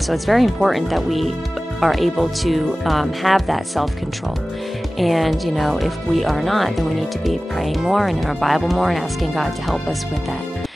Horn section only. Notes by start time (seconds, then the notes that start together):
5.57 G3 B3 E4 B4
5.81 G3 B3 E4 B4
7.50 G3 B3 E4 B4
7.74 G3 C4 E4 C5
9.44 A3 C4 F4 C5
9.68 A3 C4 F4 C5